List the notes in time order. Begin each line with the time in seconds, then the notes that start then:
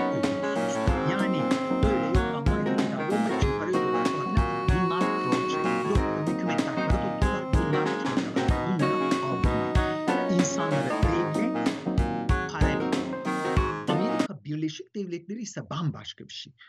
Already playing: F#3 A#3 C#4 D#4 A#4 C#5
0.23 snare, clap, closed hi-hat
0.43 G#3
0.55 A#2 F#3 A#3 C#4 D#4, open hi-hat
0.74 A2 C#4 F#4
0.86 G#2 C4 F#4 A#4, kick, closed hi-hat
0.91 C4
1.19 F#3 A#3 C4 D#4, closed hi-hat
1.38 A#2
1.51 snare, clap, closed hi-hat
1.70 F#3 A#3 C4 D#4
1.83 A#2, kick, closed hi-hat
2.15 F#3 A#3, kick, closed hi-hat
2.42 A#3
2.46 F#3 G#3 A#3 C4 F4, kick, closed hi-hat
2.66 C4 F#4 A#4
2.78 snare, clap, closed hi-hat
2.98 D#3
3.10 A#2 F#3 A#3 C4 D#4, open hi-hat
3.29 A2 C4 D#4 F#4 A#4
3.42 G#2 G#4, kick, closed hi-hat
3.73 F#3 A#3 C4 D#4 F#4 A#4, closed hi-hat
3.93 A#2
4.05 snare, clap, closed hi-hat
4.25 F#3 A#3 C4 F#4
4.37 A#2 F#4, kick, closed hi-hat
4.68 F#3, kick, closed hi-hat
5.01 F#3 G#3 A#3 C4 D#4 F#4 A#4, closed hi-hat
5.32 snare, clap, closed hi-hat
5.52 D#3
5.64 A#2 F#3 A#3 C4 D#4, open hi-hat
5.83 A2 F#4
5.90 F#4
5.95 G#2 C4 D#4 F#4 A#4, kick, closed hi-hat
6.27 F#3 A#3 C4 D#4, closed hi-hat
6.47 A#2
6.58 snare, clap, closed hi-hat
6.76 F#3 A#3 C4 D#4 F#4 C5
6.90 A#2, kick, closed hi-hat
7.22 G#3 C4, kick, closed hi-hat
7.53 F#3 G#3 A#3 C4 D#4, kick, closed hi-hat
7.73 D#3 C4 F#4 A#4
7.85 G#3, snare
8.04 G#2, snare
8.17 F#3 A#3 C4 D#4, snare
8.36 C3 C4 F#4 A#4, snare
8.48 B2 D#4, kick, closed hi-hat
8.79 F#3 A#3 C#4 D#4 F#4 A#4, closed hi-hat
9.00 C#3
9.11 snare, clap, closed hi-hat
9.31 F#3 A#3 C#4 F#4
9.44 B2 D#4, kick, closed hi-hat
9.75 F#3 D#4, kick, closed hi-hat
10.07 F#3 A#3 B3 C#4 D#4 F4 A#4, closed hi-hat
10.39 snare, clap, closed hi-hat
10.59 G#3
10.71 A#2 F#3 A#3 C#4 D#4, open hi-hat
10.90 A2 C#4 D#4
11.02 G#2 C4 F#4 A#4, kick, closed hi-hat
11.34 F#3 A#3 C4 D#4, closed hi-hat
11.55 A#2
11.66 snare, clap, closed hi-hat
11.86 F#3 A#3 C4 D#4
11.98 A#2 F#4, kick, closed hi-hat
12.29 F#3 G#4, kick, closed hi-hat
12.61 F#3 G#3 A#3 C4 D#4 A#4, kick, closed hi-hat
12.80 C4 F#4 A#4
12.93 C5, snare, clap, closed hi-hat
13.13 C5
13.25 D#3 F#3 A#3 C4 D#4 D#5, open hi-hat
13.44 C4 D#4 F#4 A#4
13.57 G#2 F#4, kick, closed hi-hat
13.87 F#3 A#3 C4 D#4 F#4 A#4, closed hi-hat
14.08 A#2
14.19 snare, clap, closed hi-hat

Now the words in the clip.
ödüyorsunuz. Yani öyle yok Almanya'da tedavi olmak için para ödüyorlar falan filan. Bunlar troll şeyleri. Yok hükümetler para topluyorlar. Bunlar troll yalanları. Bunlara aldırmayın. İnsanlara devlet para veriyor. Amerika Birleşik Devletleri ise bambaşka bir şey.